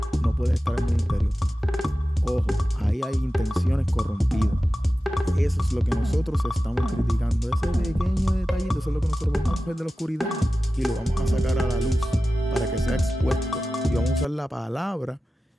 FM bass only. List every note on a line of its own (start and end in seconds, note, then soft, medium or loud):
0.13 0.71 D2 loud
0.78 1.03 A1 medium
1.10 1.33 D1 loud
1.31 1.78 A1 medium
1.85 2.42 D2 loud
2.49 2.75 A1 medium
3.56 4.14 F2 loud
4.20 4.46 C2 medium
4.53 4.75 F1 medium
4.74 5.21 C2 medium
5.28 5.85 F2 loud
5.92 6.17 C2 medium
6.99 7.57 A#1 loud
7.63 7.89 F1 medium
7.95 8.02 F1 loud
8.17 8.64 F1 medium
8.70 9.28 A#1 loud
9.35 9.56 F1 medium
10.42 11.00 A1 loud
11.06 11.32 E1 medium
11.38 11.45 E1 loud
11.60 12.07 E1 medium
12.13 12.71 A1 loud
12.78 13.03 E1 medium
13.85 14.25 D2 loud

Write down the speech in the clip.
no puede estar en el ministerio. Ojo, ahí hay intenciones corrompidas. Eso es lo que nosotros estamos criticando. Ese pequeño detallito, eso es lo que nosotros vamos a coger de la oscuridad y lo vamos a sacar a la luz para que sea expuesto. Y vamos a usar la palabra,